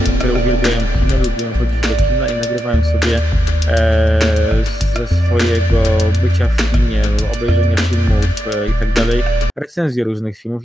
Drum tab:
HH |x-x-----x-x---x-x-x-----x-x---x-|x-x-----x-x---x-x-x-----x-x---x-|x-x-----x-x---x-x-x-----x-x---x-|x-x-----x-x---x-x-x-----x-x---x-|
SD |--r-r---o---------------o-------|--------o---------------o---r---|--r-----o---------------o-r-----|----r---o---------------o---r---|
BD |o-----------oooo----------o-----|------------o---------------o---|o-----------o-------------o-----|o-----------o-------------------|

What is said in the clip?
które uwielbiają kino, lubią chodzić do kina i nagrywają sobie e, ze swojego bycia w kinie, obejrzenia filmów i tak dalej, recenzje różnych filmów.